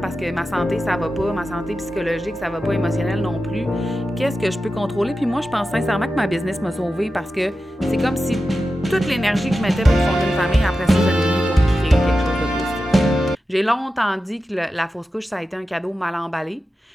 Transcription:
Already playing: F1 F2 A#3 D4 F4 A#4 D5
0.54 A1 A2 C4 D#4 G4 A4 C5 A5
2.62 A1 A2 C4 D#4 G4 A4 D5
3.65 A#1 A#2 D4 F4 A4 A#4 D5
5.05 G5
5.40 A5
5.56 F5
5.71 D#2 D#3 D4 D#4 F#4 G4 A#4 D5
5.79 G4
7.79 F1 F2 C4 D#4 F4 G#4 A4 C5, snare
7.88 A4
7.98 snare
8.32 snare
8.49 snare
8.84 snare
9.01 snare
9.18 F5
9.35 snare
9.51 G5, snare
9.68 A5, snare
9.85 D2 D3 A3 C4 D4 D#4 F4 A4 C5 F5 A5 D6, kick, crash
9.89 C4 F4
10.21 ride bell
10.54 kick, ride bell
10.88 F2 C4 D#4 F4 A4 C5 D#6, snare, ride bell
10.92 C4 D#4 A4
11.22 ride bell
11.56 A1 G4, kick, ride bell
11.91 A#1 A#2 A3 C4 D4 F4 A4 C5 F5 D6, kick, ride bell
12.26 ride bell
12.59 ride bell
12.93 D2 C4 D4 F4 A4 C5, snare, ride bell
13.27 ride bell

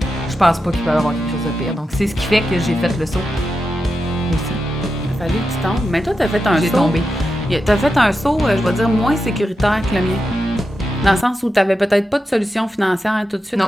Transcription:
0.01 C1 C2 C3, kick, crash
0.22 C1 C2
0.49 open hi-hat
0.72 A#1 A#2 A#3, kick
0.97 snare, open hi-hat
1.45 open hi-hat
1.68 muted fingered electric bass stroke, muted distorted electric guitar stroke, muted overdriven electric guitar stroke
1.92 C1 C2, kick, open hi-hat
2.15 C1 C2 C3, kick
2.42 open hi-hat
2.64 A#1 A#2 A#3
2.88 C1 C2, snare, open hi-hat
3.12 C1 C2 C3, kick
3.16 snare
3.36 F1 F2 F3, kick, open hi-hat
3.84 kick, open hi-hat
4.32 D1 D2 D3, kick, open hi-hat
4.81 snare, open hi-hat
5.05 C1 C2
5.27 C1 C2 C3, kick, open hi-hat
5.75 C1 C2, kick, open hi-hat
6.24 A#1 A#2 A#3, open hi-hat
6.53 snare
6.73 snare, open hi-hat
6.95 C1 C2 C3, kick
7.19 D#1 D#2 D#3, kick, open hi-hat
7.43 C1 C2
7.66 C1 C2 C3, kick, open hi-hat
7.91 C1 C2
8.16 open hi-hat
8.38 A#1 A#2 A#3, kick
8.64 snare, open hi-hat
9.11 open hi-hat
9.36 muted fingered electric bass stroke, muted overdriven electric guitar stroke, muted distorted electric guitar stroke
9.59 C1 C2, kick, open hi-hat
9.82 C1 C2 C3, kick
10.09 open hi-hat
10.30 A#1 A#2 A#3
10.55 C1 C2, open hi-hat
10.59 snare
10.80 C1 C2 C3, kick
11.04 F1 F2 F3, kick, open hi-hat

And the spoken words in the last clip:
Je pense pas qu'il peut y avoir quelque chose de pire. Donc, c'est ce qui fait que j'ai fait le saut aussi. Il a fallu que tu tombes. Mais toi, t'as fait un J'ai saut. tombé. Il- T'as fait un saut, je vais dire, moins sécuritaire que le mien. Dans le sens où t'avais peut-être pas de solution financière tout de suite Non.